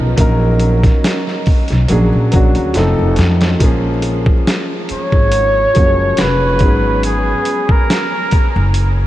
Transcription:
Already playing: F3 B3 C#4 D#4 A#4
0.00 B1
0.16 A#1 F#3 A#3 C#4 D#4, kick, closed hi-hat
0.21 A#4
0.60 closed hi-hat
0.84 kick, snare, closed hi-hat
1.04 snare, closed hi-hat
1.27 snare
1.46 muted upright bass stroke, kick, open hi-hat
1.68 B1, snare, closed hi-hat
1.88 A#1 F#3 A#3 C#4 D4, closed hi-hat
1.93 G#4
2.13 A#2
2.31 A#1 F#3 A#3 C#4 D4, kick, closed hi-hat
2.36 F#4
2.55 D2, closed hi-hat
2.74 F1 F3 A3 C4 D#4, snare, closed hi-hat
2.78 A4
2.99 F1
3.16 F2, snare, closed hi-hat
3.41 snare, closed hi-hat
3.59 A#1 F3 G#3 A#3 C#4, kick, closed hi-hat
3.64 G#4
4.02 closed hi-hat
4.26 kick
4.47 snare, closed hi-hat
4.89 C#5, muted upright bass stroke, closed hi-hat
5.12 G#1, kick
5.32 closed hi-hat
5.74 F#1 F3 G#3 A#3 C#4, kick, closed hi-hat
5.79 F#4
5.85 G#4
6.17 F1 B4, snare, closed hi-hat
6.59 G#1 F#3 G#3 B3, kick, closed hi-hat
6.63 C#4 G#4
7.03 G#4, closed hi-hat
7.45 closed hi-hat
7.69 A#4, kick
7.90 snare, closed hi-hat
8.31 muted upright bass stroke, kick, closed hi-hat
8.56 F#1
8.74 closed hi-hat

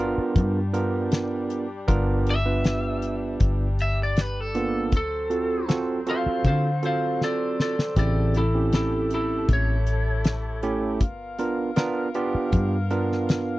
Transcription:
Already playing: G1 G3 B3 D4 F4 G4
0.00 F4 A#4
0.18 muted fingered electric bass stroke
0.36 G2, kick, closed hi-hat
0.73 B3 D4 F4 A#4, closed hi-hat
1.12 snare, closed hi-hat
1.50 closed hi-hat
1.87 G1 B3 D4 F4 A#4, kick, closed hi-hat
2.27 E5, closed hi-hat
2.46 B3 D4 F4 B4
2.64 snare, closed hi-hat
3.02 closed hi-hat
3.40 G1, kick, closed hi-hat
3.79 E5, closed hi-hat
4.03 D5
4.17 snare, closed hi-hat
4.21 B4
4.41 A4
4.55 A#3 B3 D4 F4, closed hi-hat
4.92 D2 F#3 C4 C5, kick, closed hi-hat
4.97 A4
5.30 C4 F4 F#4 A4, closed hi-hat
5.68 C4 F4 F#4 A4, snare, closed hi-hat
6.07 C4 F4 F#4 A4 C5, closed hi-hat
6.11 F5
6.26 muted fingered electric bass stroke
6.44 D3 C5 F5, kick, closed hi-hat
6.82 C4 F4 F#4 A4 C5, closed hi-hat
6.86 F5
7.21 A4 D5, snare
7.60 A4 D5, snare
7.79 snare
7.96 A1 C#3 A3 C4 E4 G4 A4 D5, kick, closed hi-hat
8.34 E4 A4, closed hi-hat
8.55 C4 C#4 E4 G4
8.72 E4 A4, snare, closed hi-hat
9.10 E4, closed hi-hat
9.15 A4
9.49 A1, kick, closed hi-hat
9.53 C#5
9.87 closed hi-hat
10.24 snare, closed hi-hat
10.63 A3 C#4 E4 G4, closed hi-hat
11.01 G1 B3 F4 A#4 F5, kick, closed hi-hat
11.39 B3 D4 F4 A#4, closed hi-hat
11.76 B3 D4 F4 A#4, snare, closed hi-hat
12.14 B3 D4 F4 G4, closed hi-hat
12.34 muted fingered electric bass stroke
12.52 G2, kick, closed hi-hat
12.90 B3 D4 F4 A#4, closed hi-hat
13.12 snare
13.29 snare, closed hi-hat

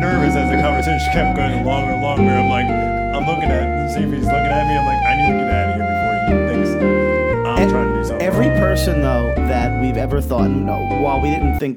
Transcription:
Already playing: F#5
0.11 D2 D3 F#3 C4 D#4
1.13 A1 A2 F#3 C4 D#4
1.39 A1
1.66 F#5
1.91 A1
2.16 G1 G3 A#3 F4 A4 G5
2.68 A#3 F4 A4 F5
3.19 D2 D3 G5
3.45 D2 A#3 F4 A4 F5
3.53 D#5
3.60 F5
3.96 G1 G#3 D4
4.23 A#1 A#2 F5
4.51 G#5
5.02 G5
5.25 F2 F3 G#3 D4 G4
5.29 F5
5.51 F2
5.79 F5
6.02 A#1
6.27 D#2 D#3 G3 D4 F4
6.31 D5
6.53 G3 D4 F4
6.80 G3 D4 F4 C5
7.30 A#1 A#2 A#4
7.56 A#1 G3 D4 F4
8.07 D#2 D5
8.33 C2 C3 D#3 A#3 D#5
8.86 D5
9.36 D2 D3 A3 C4 F#4 F#5
9.61 A1
10.12 D2
10.38 G1 G3 D4 E4 B4
10.66 G5
10.90 D4 E4 B4
11.16 D2
11.40 D2 D3
11.45 F#5

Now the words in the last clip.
nervous as the conversation kept going longer and longer. I'm like, I'm looking at see if he's looking at me. I'm like, I need to get out of here before he thinks I'm trying to do something. Every wrong. person, though, that we've ever thought, and uh, while we didn't think